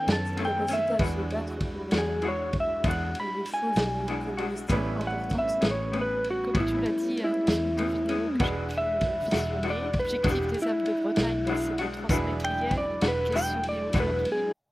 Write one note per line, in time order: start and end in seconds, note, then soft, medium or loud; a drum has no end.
0.00 0.96 D#3 medium
0.00 0.96 B3 medium
0.00 0.96 C#4 medium
0.00 0.96 A4 medium
0.00 0.97 A4 medium
0.00 0.96 C#5 medium
0.07 0.96 F#2 medium
0.07 snare loud
0.07 ride medium
0.12 0.40 A5 medium
0.37 0.56 B2 medium
0.37 0.57 D#3 medium
0.37 0.57 A3 medium
0.37 0.58 C#4 medium
0.37 ride medium
0.45 0.72 G5 loud
0.68 0.89 D#3 soft
0.68 0.88 A3 medium
0.68 0.88 C#4 medium
0.68 ride medium
0.73 1.01 E5 loud
0.99 1.89 E2 medium
0.99 1.19 E3 medium
0.99 4.67 G#3 medium
0.99 1.19 G#3 medium
0.99 4.66 D4 medium
0.99 1.19 D4 medium
0.99 4.66 E4 medium
0.99 4.66 F#4 medium
0.99 4.66 F#4 soft
0.99 1.19 F#4 medium
0.99 4.66 G#4 soft
0.99 4.66 B4 medium
0.99 kick loud
0.99 ride medium
1.30 ride medium
1.60 kick medium
1.60 ride medium
1.91 2.81 E2 medium
1.91 2.12 G#3 soft
1.91 2.12 D4 soft
1.91 2.11 F#4 medium
1.91 snare loud
1.91 ride medium
1.98 2.25 G#4 medium
2.22 2.41 E3 medium
2.22 2.42 G#3 medium
2.22 2.42 D4 medium
2.22 2.43 F#4 medium
2.22 ride medium
2.28 2.56 C#5 loud
2.53 kick medium
2.53 ride medium
2.60 2.87 E5 medium
2.84 3.13 E2 loud
2.84 3.03 E3 medium
2.84 3.04 G#3 medium
2.84 3.04 D4 medium
2.84 3.05 F#4 medium
2.84 kick loud
2.84 ride medium
2.90 3.18 F#5 medium
3.15 ride medium
3.20 3.48 B5 medium
3.46 ride medium
3.54 4.70 G#5 loud
3.76 4.65 B1 medium
3.76 snare loud
3.76 ride medium
4.08 4.27 E3 soft
4.08 4.27 G#3 medium
4.08 4.28 D4 medium
4.08 4.28 F#4 soft
4.08 ride medium
4.37 4.58 G#3 medium
4.37 4.58 D4 medium
4.37 4.57 F#4 medium
4.37 ride medium
4.68 5.59 A1 loud
4.68 4.88 A2 medium
4.68 4.88 G3 medium
4.68 8.36 G3 medium
4.68 8.37 G3 medium
4.68 8.37 A3 medium
4.68 4.88 B3 medium
4.68 8.37 B3 medium
4.68 4.88 C#4 loud
4.68 8.37 C#4 medium
4.68 8.37 E4 medium
4.68 8.37 B4 medium
4.68 kick loud
4.68 ride medium
5.01 ride medium
5.07 5.34 F#5 medium
5.31 kick medium
5.31 snare soft
5.31 ride medium
5.38 5.65 E5 medium
5.61 6.51 A1 medium
5.61 5.82 G3 soft
5.61 5.81 B3 soft
5.61 5.80 C#4 medium
5.61 snare loud
5.61 ride medium
5.71 5.97 C#5 medium
5.92 6.11 A2 medium
5.92 6.12 G3 medium
5.92 6.12 B3 medium
5.92 6.12 C#4 medium
5.92 ride medium
6.01 6.28 B4 loud
6.24 ride medium
6.30 6.58 F#4 loud
6.54 6.84 A1 medium
6.54 6.73 A2 medium
6.54 6.74 G3 medium
6.54 6.74 B3 medium
6.54 6.74 C#4 medium
6.54 kick loud
6.54 ride medium
6.60 7.18 E4 loud
6.86 ride medium
7.17 ride medium
7.24 8.40 E4 loud
7.47 8.36 E2 medium
7.47 snare loud
7.47 ride medium
7.77 7.96 A2 medium
7.77 7.97 G3 medium
7.77 7.97 B3 medium
7.77 7.97 C#4 medium
7.77 ride medium
8.09 8.29 G3 soft
8.09 8.28 B3 medium
8.09 8.28 C#4 medium
8.09 ride medium
8.39 9.29 E1 medium
8.39 8.58 E3 medium
8.39 8.59 G#3 loud
8.39 12.07 G#3 medium
8.39 12.07 D4 medium
8.39 8.59 D4 medium
8.39 12.08 D4 medium
8.39 12.07 E4 medium
8.39 8.59 F#4 loud
8.39 12.06 B4 medium
8.39 12.07 F#5 medium
8.39 kick loud
8.39 ride medium
8.70 ride medium
8.78 9.64 E5 loud
9.01 kick medium
9.01 snare soft
9.01 ride medium
9.31 10.22 E1 medium
9.31 9.52 G#3 soft
9.31 9.52 D4 soft
9.31 9.51 F#4 medium
9.31 snare loud
9.31 ride medium
9.63 9.82 E3 medium
9.63 9.82 G#3 medium
9.63 9.83 D4 medium
9.63 9.83 F#4 medium
9.63 ride medium
9.70 9.97 D5 medium
9.93 kick medium
9.93 ride medium
10.00 10.27 B4 medium
10.23 10.54 E1 medium
10.23 10.43 E3 medium
10.23 10.43 G#3 medium
10.23 10.43 D4 medium
10.23 10.44 F#4 medium
10.23 kick loud
10.23 ride medium
10.31 10.59 G4 medium
10.54 ride medium
10.62 11.79 E4 loud
10.86 ride medium
11.16 12.06 B1 medium
11.16 snare loud
11.16 ride medium
11.47 11.67 E3 medium
11.47 11.68 G#3 medium
11.47 11.68 D4 medium
11.47 11.68 F#4 medium
11.47 ride medium
11.78 11.99 G#3 medium
11.78 11.99 D4 medium
11.78 11.98 F#4 medium
11.78 ride medium
12.09 12.99 E1 medium
12.09 12.29 E3 medium
12.09 14.53 F#3 medium
12.09 12.29 G#3 medium
12.09 14.53 G#3 medium
12.09 12.29 D4 medium
12.09 14.53 D4 medium
12.09 14.53 E4 medium
12.09 12.29 F#4 loud
12.09 14.53 G#4 medium
12.09 14.53 B4 medium
12.09 kick loud
12.09 ride medium
12.40 ride medium
12.44 12.73 G5 loud
12.71 kick medium
12.71 snare soft
12.71 ride medium
12.78 13.05 D5 medium
13.01 13.91 E1 medium
13.01 13.22 G#3 soft
13.01 13.22 D4 soft
13.01 13.21 F#4 medium
13.01 snare loud
13.01 ride medium
13.08 13.36 B4 medium
13.32 13.52 E3 medium
13.32 13.52 G#3 medium
13.32 13.53 D4 medium
13.32 13.53 F#4 medium
13.32 13.65 G5 loud
13.32 ride medium
13.63 ride medium
13.69 13.97 D5 medium
13.93 14.23 E1 loud
13.93 14.14 E3 medium
13.93 14.14 G#3 medium
13.93 14.14 D4 medium
13.93 14.14 F#4 medium
13.93 kick loud
13.93 ride medium
14.00 14.28 B4 medium
14.25 ride medium
14.32 14.53 G#4 loud